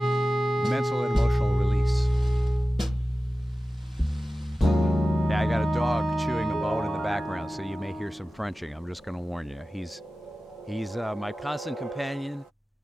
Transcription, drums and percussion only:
0.64 snare
1.16 brush sweep, snare
2.79 brush sweep, snare, hi-hat pedal
4.61 kick, ride

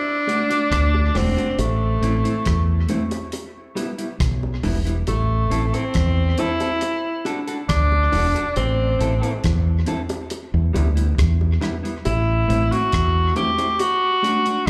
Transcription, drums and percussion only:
0.28 closed hi-hat, high bongo
0.51 closed hi-hat
0.72 kick, cross-stick, closed hi-hat
0.95 high bongo
1.15 cross-stick, open hi-hat, low bongo
1.38 closed hi-hat
1.59 closed hi-hat, high bongo
2.03 closed hi-hat
2.25 closed hi-hat
2.45 kick, cross-stick, closed hi-hat
2.89 closed hi-hat, high bongo, low bongo
3.11 closed hi-hat, high bongo
3.32 closed hi-hat, high bongo
3.76 closed hi-hat, high bongo
3.99 closed hi-hat
4.20 kick, cross-stick, closed hi-hat
4.43 high bongo
4.63 open hi-hat, low bongo
4.87 closed hi-hat
5.07 closed hi-hat, high bongo
5.51 closed hi-hat
5.74 closed hi-hat
5.94 kick, cross-stick, closed hi-hat
6.38 closed hi-hat, high bongo, low bongo
6.60 closed hi-hat, high bongo
6.81 closed hi-hat, high bongo
7.25 closed hi-hat, high bongo
7.48 closed hi-hat
7.69 kick, cross-stick, closed hi-hat
7.92 high bongo
8.12 open hi-hat, low bongo
8.36 closed hi-hat
8.56 closed hi-hat, high bongo
9.01 closed hi-hat
9.23 closed hi-hat
9.44 kick, cross-stick, closed hi-hat
9.86 closed hi-hat, high bongo, low bongo
10.09 closed hi-hat, high bongo
10.30 closed hi-hat, high bongo
10.74 closed hi-hat, high bongo
10.97 closed hi-hat
11.18 kick, cross-stick, closed hi-hat
11.41 high bongo
11.61 cross-stick, closed hi-hat, low bongo
11.85 closed hi-hat
12.05 closed hi-hat, high bongo
12.50 closed hi-hat
12.72 closed hi-hat
12.92 kick, cross-stick, closed hi-hat
13.36 closed hi-hat, high bongo, low bongo
13.59 closed hi-hat, high bongo
13.79 closed hi-hat, high bongo
14.23 closed hi-hat, high bongo
14.46 closed hi-hat

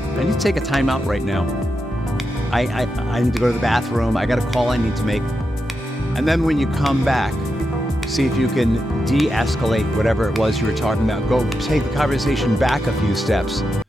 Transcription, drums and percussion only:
0.03 tabla na, cabasa
0.16 tabla tin
0.32 mid tom, tabla tin, cabasa
0.45 kick, cabasa
0.62 cabasa
0.74 finger snap, tabla na
0.90 tabla ge, cabasa
1.04 kick, cabasa
1.20 cabasa
1.33 tabla ge
1.49 cabasa
1.62 kick, cabasa
1.78 cabasa
2.06 mid tom, tabla na, tabla tin, cabasa
2.20 finger snap, cabasa
2.35 tabla na, cabasa
2.49 kick, tabla tin
2.65 mid tom, tabla tin, cabasa
2.79 cabasa
2.95 cabasa
3.07 tabla na, tabla tin
3.23 kick, cabasa
3.37 finger snap, cabasa
3.52 tabla na, cabasa
3.65 mid tom
3.82 cabasa
3.95 kick, cabasa
4.10 tabla tin, cabasa
4.23 tabla na
4.38 mid tom, tabla na, tabla tin, cabasa
4.53 finger snap, cabasa
4.68 tabla na, cabasa
4.82 tabla tin, tabla ge
4.97 mid tom, tabla tin, cabasa
5.12 cabasa
5.28 cabasa
5.40 kick, tabla na
5.57 cabasa
5.70 finger snap, cabasa
5.87 cabasa
6.15 cabasa
6.28 kick, cabasa
6.45 cabasa
6.73 mid tom, tabla na, tabla tin, cabasa
6.86 finger snap, cabasa
7.02 tabla na, cabasa
7.15 kick, tabla tin
7.31 mid tom, tabla tin, cabasa
7.45 cabasa
7.61 cabasa
7.73 tabla na, tabla tin
7.89 kick, cabasa
8.03 finger snap, cabasa
8.18 tabla na, cabasa
8.32 mid tom
8.49 cabasa
8.61 kick, cabasa
8.78 cabasa
8.90 tabla na, tabla ge
9.05 mid tom, tabla na, tabla tin, cabasa
9.20 finger snap, cabasa
9.35 tabla na, cabasa
9.48 tabla tin, tabla ge
9.63 mid tom, tabla tin, cabasa
9.79 cabasa
9.95 cabasa
10.05 kick, tabla na
10.23 cabasa
10.36 finger snap, cabasa
10.53 cabasa
10.82 cabasa
10.94 kick, cabasa
11.10 cabasa
11.38 mid tom, tabla na, tabla tin, cabasa
11.52 finger snap, cabasa
11.68 tabla na, cabasa
11.81 kick
11.97 mid tom, tabla tin, cabasa
12.12 cabasa
12.27 cabasa
12.39 tabla na, tabla tin
12.55 kick, cabasa
12.69 finger snap, cabasa
12.84 tabla na, cabasa
12.98 mid tom
13.15 cabasa
13.27 kick, cabasa
13.43 tabla tin, cabasa
13.56 tabla na
13.72 mid tom, tabla na, tabla tin, cabasa

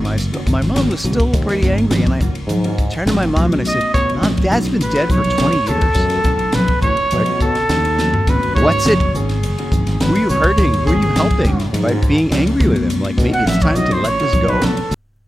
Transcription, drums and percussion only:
0.05 snare, ride
0.18 hi-hat pedal, ride, muted conga
0.34 ride
0.47 kick, hi-hat pedal, muted conga, high conga
0.62 snare, ride
0.75 snare, hi-hat pedal, ride, high conga
0.91 ride
1.05 hi-hat pedal
1.20 kick, ride
1.34 kick, hi-hat pedal, ride, muted conga
1.49 snare, ride
1.63 kick, hi-hat pedal
1.78 ride
1.91 snare, hi-hat pedal, ride, muted conga, high conga
2.07 kick, ride
2.21 kick, hi-hat pedal
2.35 ride
2.49 hi-hat pedal, ride, muted conga, high conga
2.64 ride
2.78 kick, hi-hat pedal
2.93 ride
3.07 snare, hi-hat pedal, ride, high conga
3.23 ride
3.37 kick, hi-hat pedal, high conga
3.52 ride
3.65 hi-hat pedal, ride, muted conga
3.81 ride
3.94 kick, snare, hi-hat pedal
4.09 ride
4.23 snare, hi-hat pedal, ride, muted conga, high conga
4.37 kick, ride
4.51 hi-hat pedal
4.66 snare, ride
4.81 hi-hat pedal, ride, muted conga
4.96 ride
5.10 kick, hi-hat pedal, muted conga, high conga
5.24 ride
5.38 snare, hi-hat pedal, ride, high conga
5.52 ride
5.66 hi-hat pedal
5.81 kick, ride
5.94 kick, hi-hat pedal, ride
6.10 snare, ride
6.24 kick, snare, hi-hat pedal
6.39 ride
6.52 snare, hi-hat pedal, ride, muted conga, high conga
6.68 kick, ride
6.82 kick, hi-hat pedal
6.97 ride
7.11 hi-hat pedal, ride, muted conga, high conga
7.26 ride
7.40 kick, hi-hat pedal, muted conga, low conga
7.55 snare, ride
7.69 snare, hi-hat pedal, ride, high conga
7.85 ride
7.98 snare, hi-hat pedal, high conga
8.14 floor tom
8.27 kick, hi-hat pedal, ride
8.43 ride
8.56 kick, hi-hat pedal
8.72 ride
8.86 snare, hi-hat pedal, ride, muted conga, high conga
9.00 kick, ride
9.15 hi-hat pedal
9.29 snare, ride
9.43 hi-hat pedal, ride, muted conga
9.58 ride
9.72 kick, hi-hat pedal, muted conga, high conga
9.87 snare, ride
10.00 snare, hi-hat pedal, ride, high conga
10.15 ride
10.29 hi-hat pedal
10.44 kick, ride
10.58 kick, hi-hat pedal, ride, muted conga
10.74 ride
10.87 kick, hi-hat pedal
11.02 ride
11.16 snare, hi-hat pedal, ride, muted conga, high conga
11.31 kick, ride
11.45 kick, hi-hat pedal
11.60 snare, ride
11.74 hi-hat pedal, ride, muted conga, high conga
11.89 ride
12.03 kick, hi-hat pedal
12.18 ride
12.31 snare, hi-hat pedal, ride, high conga
12.47 ride
12.60 kick, hi-hat pedal, high conga
12.76 ride
12.90 hi-hat pedal, ride, muted conga
13.04 ride
13.18 kick, snare, hi-hat pedal
13.33 ride
13.47 snare, hi-hat pedal, ride, muted conga, high conga
13.62 kick, ride
13.75 hi-hat pedal
13.91 ride
14.04 hi-hat pedal, ride, muted conga
14.20 ride
14.33 kick, hi-hat pedal, muted conga, high conga
14.48 ride
14.62 snare, hi-hat pedal, ride, high conga
14.77 ride
14.91 hi-hat pedal

